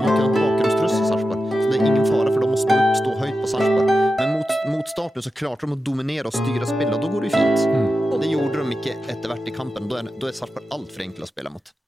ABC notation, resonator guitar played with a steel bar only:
X:1
M:12/8
L:1/8
Q:3/8=64
K:Amix
V:1 name="Resonator guitar played with a steel bar"
=c A A6 z g3 | e g e e2 z6 z | e12 |]